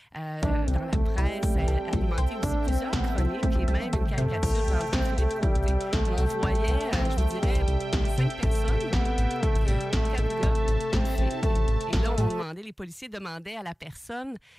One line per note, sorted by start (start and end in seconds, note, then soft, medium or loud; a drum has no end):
0.43 0.52 C2 loud
0.43 0.57 A3 medium
0.43 4.39 C4 medium
0.43 0.70 D4 loud
0.43 4.39 A4 medium
0.43 4.39 E5 medium
0.43 4.39 G5 medium
0.43 kick loud
0.43 closed hi-hat medium
0.68 0.77 C2 medium
0.68 0.82 C4 medium
0.68 0.95 C4 medium
0.68 closed hi-hat medium
0.93 1.02 C2 medium
0.93 1.07 A3 medium
0.93 1.18 A3 medium
0.93 kick loud
0.93 closed hi-hat medium
1.18 1.27 C2 medium
1.18 2.14 G3 medium
1.18 1.32 E4 medium
1.18 closed hi-hat medium
1.43 1.57 A3 medium
1.43 kick loud
1.43 closed hi-hat medium
1.55 1.64 C2 medium
1.68 1.77 C2 medium
1.68 1.82 A4 medium
1.68 closed hi-hat medium
1.93 2.02 C2 loud
1.93 2.07 A3 medium
1.93 kick loud
1.93 closed hi-hat medium
2.18 2.27 C2 medium
2.18 2.32 C5 medium
2.18 closed hi-hat medium
2.43 2.52 C2 loud
2.43 2.57 A3 medium
2.43 2.70 D4 loud
2.43 kick loud
2.43 closed hi-hat medium
2.68 2.77 C2 medium
2.68 2.82 C4 medium
2.68 2.94 C4 medium
2.68 closed hi-hat medium
2.93 3.02 C2 loud
2.93 3.07 A3 medium
2.93 3.17 B3 medium
2.93 kick loud
2.93 snare loud
2.93 closed hi-hat medium
3.18 3.27 C2 loud
3.18 3.89 C4 medium
3.18 3.32 E4 medium
3.18 closed hi-hat medium
3.43 3.57 A3 medium
3.43 kick loud
3.43 closed hi-hat medium
3.43 high tom medium
3.55 3.64 C2 loud
3.55 high tom medium
3.68 3.77 C2 medium
3.68 3.82 A4 medium
3.68 closed hi-hat medium
3.68 mid tom medium
3.80 mid tom medium
3.93 4.02 C2 loud
3.93 4.04 A3 medium
3.93 4.07 A3 medium
3.93 kick loud
3.93 closed hi-hat medium
3.93 mid tom medium
4.05 mid tom medium
4.18 4.27 C3 loud
4.18 4.94 A3 loud
4.18 4.32 C5 medium
4.18 closed hi-hat medium
4.18 floor tom medium
4.30 floor tom medium
4.43 4.52 C2 loud
4.43 12.44 C3 medium
4.43 12.44 A4 medium
4.43 12.44 E5 medium
4.43 10.39 G5 medium
4.43 kick loud
4.43 closed hi-hat medium
4.43 crash medium
4.55 closed hi-hat medium
4.68 4.77 C2 medium
4.68 closed hi-hat medium
4.81 closed hi-hat soft
4.93 5.02 C2 medium
4.93 5.19 C4 loud
4.93 kick loud
4.93 snare loud
4.93 closed hi-hat medium
5.05 closed hi-hat soft
5.18 5.27 C2 loud
5.18 5.45 A3 medium
5.18 closed hi-hat medium
5.31 closed hi-hat soft
5.43 5.95 G3 loud
5.43 kick loud
5.43 closed hi-hat medium
5.55 5.64 C2 medium
5.55 closed hi-hat soft
5.68 5.77 C2 medium
5.68 closed hi-hat medium
5.81 closed hi-hat soft
5.93 6.02 C2 loud
5.93 6.17 A3 medium
5.93 kick loud
5.93 snare loud
5.93 closed hi-hat medium
6.05 closed hi-hat medium
6.18 6.27 C2 medium
6.18 6.94 A3 medium
6.18 closed hi-hat medium
6.30 closed hi-hat soft
6.43 6.52 C2 loud
6.43 kick loud
6.43 closed hi-hat medium
6.55 closed hi-hat medium
6.68 6.77 C2 medium
6.68 closed hi-hat medium
6.81 closed hi-hat soft
6.93 7.02 C2 loud
6.93 7.19 C4 medium
6.93 kick loud
6.93 snare loud
6.93 closed hi-hat medium
7.05 closed hi-hat soft
7.18 7.27 C2 loud
7.18 7.44 A3 medium
7.18 closed hi-hat medium
7.31 closed hi-hat soft
7.43 8.18 G3 medium
7.43 kick loud
7.43 closed hi-hat medium
7.55 7.64 C2 medium
7.55 closed hi-hat medium
7.68 7.77 C2 loud
7.68 closed hi-hat medium
7.80 closed hi-hat soft
7.93 8.02 C2 loud
7.93 kick loud
7.93 snare loud
7.93 closed hi-hat medium
8.05 closed hi-hat medium
8.18 8.27 C3 loud
8.18 closed hi-hat medium
8.30 closed hi-hat soft
8.43 8.52 A1 loud
8.43 8.94 A3 medium
8.43 kick loud
8.43 closed hi-hat medium
8.55 closed hi-hat medium
8.68 8.77 A1 loud
8.68 closed hi-hat medium
8.80 closed hi-hat soft
8.93 9.02 A1 loud
8.93 9.44 B3 medium
8.93 kick loud
8.93 snare loud
8.93 closed hi-hat medium
9.05 closed hi-hat soft
9.18 9.27 A1 loud
9.18 closed hi-hat medium
9.31 closed hi-hat soft
9.43 9.70 A3 medium
9.43 kick loud
9.43 closed hi-hat medium
9.55 9.64 A1 medium
9.55 closed hi-hat medium
9.68 9.77 A1 medium
9.68 9.95 G3 medium
9.68 closed hi-hat medium
9.81 closed hi-hat soft
9.93 10.02 A1 loud
9.93 10.17 A3 medium
9.93 kick loud
9.93 snare loud
9.93 closed hi-hat medium
10.05 closed hi-hat medium
10.18 10.27 A1 loud
10.18 10.95 A3 loud
10.18 closed hi-hat medium
10.30 closed hi-hat soft
10.43 10.52 A1 loud
10.43 12.41 A5 medium
10.43 kick loud
10.43 closed hi-hat medium
10.55 closed hi-hat medium
10.68 10.77 A1 loud
10.68 closed hi-hat medium
10.81 closed hi-hat soft
10.93 11.02 A1 medium
10.93 11.17 C4 loud
10.93 kick loud
10.93 snare loud
10.93 closed hi-hat medium
11.05 closed hi-hat soft
11.18 11.27 A1 loud
11.18 11.41 C4 loud
11.18 closed hi-hat medium
11.31 closed hi-hat soft
11.43 11.90 A3 loud
11.43 kick loud
11.43 closed hi-hat medium
11.55 11.65 A1 medium
11.55 closed hi-hat medium
11.68 11.77 A1 loud
11.68 closed hi-hat medium
11.81 closed hi-hat soft
11.93 12.02 A1 loud
11.93 12.16 A3 medium
11.93 kick loud
11.93 snare loud
11.93 closed hi-hat medium
12.05 closed hi-hat medium
12.18 12.27 A2 loud
12.18 12.44 A3 medium
12.18 closed hi-hat medium
12.30 closed hi-hat soft